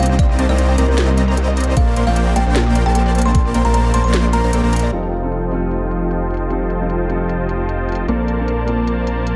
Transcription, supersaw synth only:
0.00 0.37 C4 medium
0.00 0.37 C5 medium
0.00 0.37 D5 medium
0.00 0.37 D#5 medium
0.00 0.37 A#5 medium
0.39 0.47 C4 loud
0.39 0.47 C5 medium
0.39 0.47 D5 medium
0.39 0.47 D#5 medium
0.39 0.47 A5 loud
0.49 0.76 C4 medium
0.49 0.76 C5 medium
0.49 0.76 D5 medium
0.49 0.76 D#5 medium
0.49 0.76 A#5 medium
0.78 0.86 C4 loud
0.78 0.86 C5 medium
0.78 0.86 D5 medium
0.78 0.86 D#5 medium
0.78 0.86 A#5 loud
0.88 1.75 C4 medium
0.88 1.75 C5 medium
0.88 1.75 D5 medium
0.88 1.75 D#5 medium
0.88 1.75 A#5 loud
1.77 1.94 A#3 medium
1.77 1.94 A#4 medium
1.77 1.94 C5 medium
1.77 1.94 A5 loud
1.97 2.04 A#3 medium
1.97 2.04 A#4 medium
1.97 2.04 C5 medium
1.97 2.04 D5 medium
1.97 2.04 C6 medium
2.07 2.34 A#3 medium
2.07 2.34 A#4 medium
2.07 2.34 C5 medium
2.07 2.34 D5 medium
2.07 2.34 G5 medium
2.36 2.44 A#3 medium
2.36 2.44 A#4 medium
2.36 2.44 C5 medium
2.36 2.44 D5 medium
2.36 2.44 A5 medium
2.46 2.83 A#3 medium
2.46 2.83 A#4 medium
2.46 2.83 C5 medium
2.46 2.84 D5 medium
2.46 2.83 G5 loud
2.86 3.52 A#3 medium
2.86 3.52 A#4 medium
2.86 3.52 C5 medium
2.86 3.52 D5 medium
2.86 3.52 A5 loud
3.55 3.63 A#3 loud
3.55 3.63 A#4 medium
3.55 3.62 C5 medium
3.55 3.62 D5 medium
3.55 3.62 G5 loud
3.65 3.92 A#3 medium
3.65 3.92 A#4 medium
3.65 3.92 C5 medium
3.65 3.92 D5 medium
3.65 3.92 A5 medium
3.94 4.02 A#3 loud
3.94 4.02 A#4 medium
3.94 4.02 C5 medium
3.94 4.02 D5 medium
3.94 4.02 A5 loud
4.05 4.42 A#3 medium
4.05 4.42 A#4 medium
4.05 4.42 C5 medium
4.05 4.42 D5 medium
4.05 4.42 C6 loud
4.44 4.51 A#3 medium
4.44 4.51 A#4 medium
4.44 4.51 C5 medium
4.44 4.51 D5 medium
4.44 4.51 A#5 loud
4.53 4.61 A#3 medium
4.53 4.61 A#4 medium
4.53 4.61 C5 medium
4.53 4.61 D5 medium
4.53 4.61 G5 loud
4.64 4.90 A#3 medium
4.64 4.90 A#4 medium
4.64 4.90 C5 medium
4.64 4.90 D5 medium
4.64 4.91 A#5 medium
4.93 8.06 F4 medium
4.93 8.06 D#5 medium
4.93 8.06 G5 medium
4.93 8.06 A5 medium
8.08 9.35 A#3 medium
8.08 9.35 A#4 medium
8.08 9.35 C5 medium
8.08 9.35 D5 medium
8.08 9.35 A5 medium

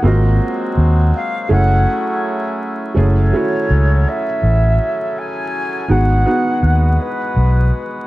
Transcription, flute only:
0.05 0.73 D#5 medium
1.15 1.48 F5 loud
1.51 2.20 F#5 loud
3.00 4.10 C#5 medium
4.08 5.19 E5 loud
5.18 5.93 G#5 loud
5.91 7.02 F#5 loud
7.01 8.07 B4 medium

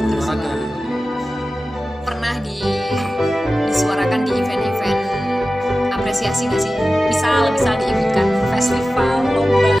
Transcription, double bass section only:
0.00 2.37 D2 soft
2.61 2.69 G1 soft
2.91 2.99 G1 soft
3.18 3.26 G1 soft
3.46 3.54 A1 soft
3.74 3.82 A1 soft
4.02 4.10 A1 soft
4.30 4.38 G1 soft
4.58 4.66 G1 soft
4.86 4.94 G1 soft
5.14 5.22 G1 medium
5.41 5.49 G1 medium
5.69 5.77 G1 soft
5.97 6.05 E1 soft
6.24 6.32 E1 soft
6.51 6.59 E1 soft
6.78 6.86 F#1 soft
7.05 7.13 F#1 soft
7.33 7.41 F#1 soft
7.60 7.68 E1 medium
7.88 7.96 E1 medium
8.15 8.23 E1 medium
8.43 8.51 E1 medium
8.70 8.78 E1 medium
8.97 9.05 E1 medium
9.24 9.79 G1 medium

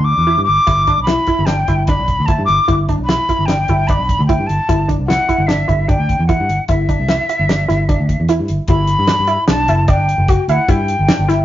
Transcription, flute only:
0.04 0.44 D6 medium
0.44 1.02 D6 medium
1.03 1.47 B5 medium
1.46 1.87 G5 medium
1.87 2.27 B5 medium
2.26 2.45 A5 medium
2.45 2.78 D6 medium
3.04 3.47 B5 medium
3.46 3.89 G5 medium
3.87 4.26 B5 medium
4.27 4.48 G5 medium
4.47 4.88 A5 medium
5.07 5.48 F#5 medium
5.47 5.90 E5 medium
5.88 6.26 G5 medium
6.27 6.65 F#5 medium
6.69 8.25 E5 medium
8.69 9.45 B5 medium
9.50 9.87 A5 medium
9.89 10.45 G5 medium
10.49 10.71 F#5 medium
10.70 11.45 G5 medium

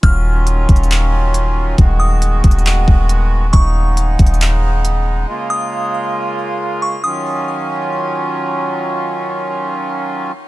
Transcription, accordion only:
0.03 3.50 D#3 medium
0.03 1.76 F#3 medium
0.03 1.76 C#4 medium
0.03 1.77 F4 medium
1.78 7.00 G#3 medium
1.78 5.25 B3 medium
1.78 3.52 F#4 medium
3.54 5.27 C#3 medium
3.54 5.27 D#4 medium
5.29 7.02 C#3 medium
5.29 7.02 A#3 medium
5.29 7.02 F4 medium
7.04 10.32 D#3 medium
7.04 10.32 F#3 medium
7.04 10.32 C#4 medium
7.04 10.32 F4 medium

